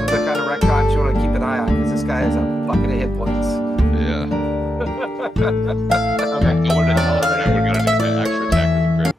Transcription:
Already playing: A1 F4
0.08 A3 D4 F4 D5
0.35 A#4
0.61 G1 G3 A4
1.15 A#3 D4 G4
1.68 D2 D3
2.21 A#3 D4 G4
2.73 G1 G3
3.26 A#3 D4 G4
3.78 D2 D3
4.31 D4 G4 A#4
4.86 D4 G4 A#4
5.36 A1 A3
5.89 E4 A4 E5 F5
6.19 D5
6.41 E2 E3
6.70 E5
6.95 C#4 A4 C#5 D5
7.23 F5
7.46 A1 A3
7.74 E5
7.79 F5
7.87 E5
7.99 E4 A4 C#5 D5
8.25 C#5
8.52 E2 E3 E5
9.05 C#4 A4 C#5 F5

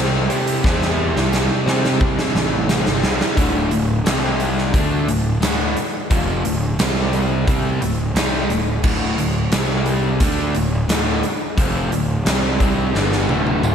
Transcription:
Already playing: C2 C3 G3 C4 E4 G4 C5
0.00 C4
0.29 C3 G3 C4 E4 G4 C5, closed hi-hat
0.47 closed hi-hat
0.64 E2 C3 G3 C4 E4 G4 C5, kick, snare
0.82 snare
1.16 C2, snare
1.33 snare, tambourine
1.66 C3 G3 C4, snare
1.85 snare
2.01 kick
2.19 snare
2.35 A1, snare
2.68 C3 G3 C4, snare, tambourine
2.86 G1, snare
3.02 C2 C3 G3 C4 E4 G4 C5, snare
3.21 snare
3.37 D1 D2 A2 D3, kick, closed hi-hat
3.71 D1 D2 A2, closed hi-hat
4.06 C2 C3 G3 C4, snare, closed hi-hat, tambourine
4.40 closed hi-hat
4.58 snare
4.74 D2 D3 A3 D4, kick, closed hi-hat
5.08 D1 D2 A2, closed hi-hat
5.42 D1 D2 A2 D3, snare, closed hi-hat, tambourine
5.77 closed hi-hat
6.11 F1 F2 C3 F3, kick, closed hi-hat
6.45 D1 D2 A2, closed hi-hat
6.79 C2 C3 G3 C4, snare, closed hi-hat, tambourine
7.13 closed hi-hat
7.47 C2 C3 G3 C4, kick, closed hi-hat
7.82 D1 D2 A2, closed hi-hat
8.15 C2 C3 G3 C4, snare, closed hi-hat, tambourine
8.50 D1 D2 A2, closed hi-hat
8.83 D1 D2 A2 D3, kick, crash
9.18 D1 D2 A2, closed hi-hat
9.52 C2 C3 G3 C4, snare, closed hi-hat, tambourine
9.86 closed hi-hat
10.20 D2 D3 A3 D4, kick, closed hi-hat
10.55 D1 D2 A2, closed hi-hat
10.89 D1 D2 A2 D3, snare, closed hi-hat, tambourine
11.23 closed hi-hat
11.58 F1 F2 C3 F3, kick, closed hi-hat
11.91 D1 D2 A2, closed hi-hat
12.26 C2 C3 G3 C4, snare, closed hi-hat, tambourine
12.60 C2 C3 G3 C4, kick, closed hi-hat
12.95 G1 G2 D3 G3, snare
13.12 snare
13.28 D1 D2 A2 D3, high tom
13.47 high tom
13.63 mid tom, tambourine

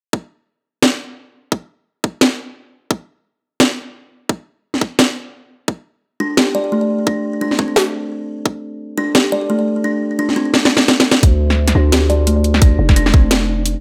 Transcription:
0.13 kick
0.83 snare
1.52 kick
2.04 kick
2.21 snare
2.91 kick
3.60 snare
4.29 kick
4.74 snare
4.81 kick
4.99 snare
5.68 kick
6.20 D4
6.37 G4, snare
6.55 D5
6.72 A3
7.07 D4, kick
7.41 D4
7.51 snare
7.59 C4, kick
7.76 snare
8.46 kick
8.98 D4
9.15 G4, snare
9.32 D5
9.50 A3
9.84 D4
10.19 D4
10.29 snare
10.36 C4
10.54 snare
10.65 snare
10.77 snare
10.88 snare
11.00 snare
11.12 snare
11.23 D2, kick, closed hi-hat
11.50 snare
11.68 snare, closed hi-hat
11.75 D2 D4
11.92 G4, snare, closed hi-hat
12.10 D5, closed hi-hat
12.27 A3, closed hi-hat
12.44 closed hi-hat
12.54 snare
12.62 D4, kick, closed hi-hat
12.79 F1
12.89 kick, snare
12.96 D4, closed hi-hat
13.06 snare
13.14 C4, kick
13.31 snare, closed hi-hat
13.66 closed hi-hat

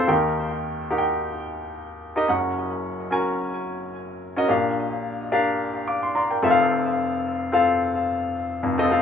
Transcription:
Already playing: C4 F4 A4 C5 F5
0.07 D#2 D#3 D#4 G4 A#4 G5
0.90 D#4 G4 A#4 F#5
0.98 G5
2.16 D#4 G4 A#4 D#5
2.28 F#1 F#2 C#4 F#4 A#4 F#5
3.11 C#4 F#4 A#4 G#5
4.37 C#4 F#4 A#4 D#5
4.48 A#1 A#2 D4 G4 A#4 F5
5.32 D4 G4 A#4 F5
5.88 F5 D6
6.03 C6
6.15 D5 A#5 C6
6.31 A#4 G5
6.42 F1 F2 C4 F4 A4 E5
6.50 F5
7.52 C4 F4 A4 F5
8.63 F1 F2
8.78 C4 F4 A4 D#5
8.90 C4 F4 A4 F5

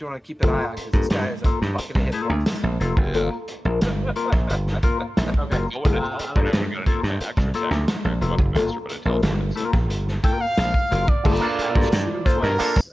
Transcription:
0.43 G1 A#3 F4 A4, kick, closed hi-hat
0.77 muted clean electric guitar stroke, muted slap bass stroke, closed hi-hat
0.93 G2 A#3 F4 A4, kick
1.10 G2, snare, closed hi-hat
1.44 A#3 F4 A4, muted slap bass stroke, kick, closed hi-hat
1.62 G2, muted clean electric guitar stroke, snare
1.78 muted slap bass stroke, muted clean electric guitar stroke, closed hi-hat
1.95 C2, muted clean electric guitar stroke, kick, snare
2.12 A#3 F4 A4, closed hi-hat
2.29 D2, muted clean electric guitar stroke
2.46 muted clean electric guitar stroke, snare, closed hi-hat
2.63 A#1
2.80 F1 A#3 F4 A4, closed hi-hat
2.97 F#1, muted clean electric guitar stroke, kick
3.14 G1 A#3 F4 A4, closed hi-hat
3.32 muted clean electric guitar stroke
3.48 muted clean electric guitar stroke, closed hi-hat
3.65 A#1 A#3 F4 A#4
3.81 G1, muted clean electric guitar stroke, snare, closed hi-hat
3.99 muted clean electric guitar stroke
4.16 A#3 F4 A#4, closed hi-hat
4.33 A#1, muted clean electric guitar stroke, kick, snare
4.50 G1, muted clean electric guitar stroke, closed hi-hat
4.67 muted clean electric guitar stroke, snare
4.83 A#3 F4 A#4, kick, closed hi-hat
5.00 muted clean electric guitar stroke
5.17 A#1, muted clean electric guitar stroke, snare, closed hi-hat
5.34 kick
5.51 F#1 A#3 F4 A#4, closed hi-hat
5.68 muted clean electric guitar stroke
5.85 G1 A#3 F4 A4, kick, closed hi-hat
6.19 muted clean electric guitar stroke, muted slap bass stroke, closed hi-hat
6.36 G2 A#3 F4 A4, kick
6.53 G2, snare, closed hi-hat
6.86 A#3 F4 A4, muted slap bass stroke, kick, closed hi-hat
7.03 G2, muted clean electric guitar stroke, snare
7.20 muted slap bass stroke, muted clean electric guitar stroke, closed hi-hat
7.37 C2, muted clean electric guitar stroke, kick, snare
7.54 A#3 F4 A4, closed hi-hat
7.71 D2, muted clean electric guitar stroke, snare
7.88 muted clean electric guitar stroke, snare, closed hi-hat
8.05 A#1
8.21 F1 A#3 F4 A4, closed hi-hat
8.39 F#1, muted clean electric guitar stroke, kick
8.55 G1 A#3 F4 A4, closed hi-hat
8.73 muted clean electric guitar stroke
8.89 muted clean electric guitar stroke, closed hi-hat
9.05 A#1 A#3 F4 A#4
9.22 G1, muted clean electric guitar stroke, snare, closed hi-hat
9.39 muted clean electric guitar stroke
9.56 A#3 F4 A#4, closed hi-hat
9.73 A#1, muted clean electric guitar stroke, kick, snare
9.90 G1, muted clean electric guitar stroke, closed hi-hat
10.07 muted clean electric guitar stroke, snare
10.23 A#3 F4 A#4 G5, kick, closed hi-hat
10.40 F5, muted clean electric guitar stroke
10.57 A#1, muted clean electric guitar stroke, snare, closed hi-hat
10.74 kick
10.91 F#1 A#3 F4 A#4, closed hi-hat
11.08 D5, muted clean electric guitar stroke, kick
11.24 G1 A#3 F4 A4, kick, crash
11.41 A#3 D4 F4 A4
11.58 muted clean electric guitar stroke, muted slap bass stroke, closed hi-hat
11.75 G2 A#3 F4 A4, kick
11.92 G2, muted clean electric guitar stroke, snare, closed hi-hat
12.25 A#3 F4 A4 C5, muted slap bass stroke, kick, closed hi-hat
12.42 G2 A#4, muted clean electric guitar stroke, snare
12.59 A#3 D4 F4 A4, muted clean electric guitar stroke, muted slap bass stroke, closed hi-hat
12.76 C2, muted clean electric guitar stroke, kick, snare

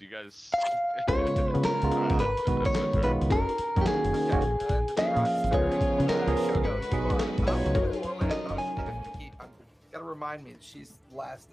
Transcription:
0.54 F5
1.07 C#2 C#3 G#3 B3 C#4 F4 G#4 C#5, kick, closed hi-hat, cowbell
1.27 closed hi-hat
1.36 muted fingered electric bass stroke, kick, closed hi-hat
1.54 C#3 B3 C#4 F4 G#4 B4, closed hi-hat
1.64 A#4, muted fingered electric bass stroke, snare, clap, closed hi-hat, cowbell
1.82 C#2 C#3 G#3 B3 F4, closed hi-hat
1.91 B3 C#4 F4 G#4, closed hi-hat
2.10 C#2, kick, closed hi-hat
2.19 G#1 B4, closed hi-hat, cowbell
2.37 muted fingered electric bass stroke, closed hi-hat
2.47 B1 D#3 G#3 B3 F#4, kick, closed hi-hat
2.65 C#5, kick, closed hi-hat
2.75 snare, clap, closed hi-hat, cowbell
2.93 G#1, kick, closed hi-hat
3.03 B1 D#3 G#3 B3 F4 B4, closed hi-hat
3.21 C#2, closed hi-hat
3.30 F#1 C#4 D#4 F#4 A#4, kick, closed hi-hat, cowbell
3.49 closed hi-hat
3.58 muted fingered electric bass stroke, closed hi-hat
3.76 F#2 D#3 A#3 C#4 D#4 F#4 A#4, kick, closed hi-hat
3.81 G4
3.86 G#4, muted fingered electric bass stroke, snare, clap, closed hi-hat, cowbell
4.05 F#1, closed hi-hat
4.13 C#4 D#4 F#4 A#4, open hi-hat
4.32 F#1 D#3 A#3 C#4 F#4, kick, closed hi-hat
4.41 A#1, closed hi-hat, cowbell
4.60 muted fingered electric bass stroke, closed hi-hat
4.69 A#1, kick, closed hi-hat
4.88 closed hi-hat
4.97 F3 A#3 C#4 G#4 F5, snare, clap, closed hi-hat, cowbell
5.16 A#2, closed hi-hat
5.25 open hi-hat
5.44 G#1, closed hi-hat
5.52 C#2 C#3 F3 B3 C#4 F4 G#4 B4 C#5, kick, closed hi-hat, cowbell
5.72 closed hi-hat
5.81 muted fingered electric bass stroke, kick, closed hi-hat
5.99 C#3 C#4 F4 G#4 B4, closed hi-hat
6.08 A#4, muted fingered electric bass stroke, snare, clap, closed hi-hat, cowbell
6.27 C#2 F3 B3 C#4 G#4, closed hi-hat
6.36 C#4 F4 G#4 B4, open hi-hat
6.55 C#2, kick, closed hi-hat
6.64 G#1 G#3 F#4 B4, closed hi-hat, cowbell
6.82 closed hi-hat
6.92 B1 F#3 B3 D#4 G#4, kick, closed hi-hat
7.10 kick, closed hi-hat
7.19 snare, clap, closed hi-hat, cowbell
7.38 G#1, kick, closed hi-hat
7.47 B1 F#3 B3 D#4 F4 C#5, open hi-hat
7.66 C#2, closed hi-hat
7.74 F#1 F#3 C#4 D#4 F4 F#4 A#4 C#5, kick, closed hi-hat, cowbell
7.93 closed hi-hat
8.03 muted fingered electric bass stroke, closed hi-hat
8.21 F#2 F#3 C#4 D#4 F#4 A#4 C#5, kick, closed hi-hat
8.31 D#5, muted fingered electric bass stroke, snare, clap, closed hi-hat, cowbell
8.49 F#1, closed hi-hat
8.58 D#4 F#4 A#4 C#5 G#5, open hi-hat
8.77 F#1 F#3 C#4 D#4 A#4, kick, snare, closed hi-hat
8.86 A#1 G#3 A#3, closed hi-hat, cowbell
9.04 closed hi-hat
9.14 A#1, kick, closed hi-hat
9.33 kick, closed hi-hat
9.42 G#3 C#4 F4 A#4, snare, clap, closed hi-hat, cowbell
9.61 A#2, closed hi-hat
9.69 open hi-hat
9.88 F1, closed hi-hat

